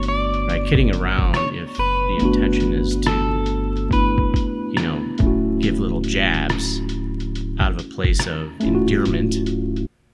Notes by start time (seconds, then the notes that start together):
Already playing: G1 A3 B3 D4 F#4
0.03 closed hi-hat
0.08 D5
0.34 closed hi-hat
0.50 closed hi-hat
0.75 kick
0.93 closed hi-hat
1.18 G1, kick
1.34 C#5, cross-stick, closed hi-hat
1.75 F#1, closed hi-hat
1.79 B4
2.17 G1 A3 B3, closed hi-hat
2.23 D4 F#4
2.60 closed hi-hat
2.91 closed hi-hat
3.06 A4, cross-stick, closed hi-hat
3.46 closed hi-hat
3.77 closed hi-hat
3.89 G1 A3 B3 D4 B4, kick, closed hi-hat
3.93 E4
4.18 kick
4.34 kick, closed hi-hat
4.77 cross-stick, closed hi-hat
5.18 D1 A3 C#4, kick, closed hi-hat
5.24 E4 F#4
5.63 closed hi-hat
6.04 closed hi-hat
6.34 closed hi-hat
6.49 cross-stick, closed hi-hat
6.89 closed hi-hat
7.20 closed hi-hat
7.35 closed hi-hat
7.61 kick
7.79 closed hi-hat
8.04 F#1, kick
8.19 cross-stick, closed hi-hat
8.60 A3 C#4, closed hi-hat
8.64 C#1 E4
8.68 F4
8.74 F#4
9.05 D1, closed hi-hat
9.46 closed hi-hat
9.76 closed hi-hat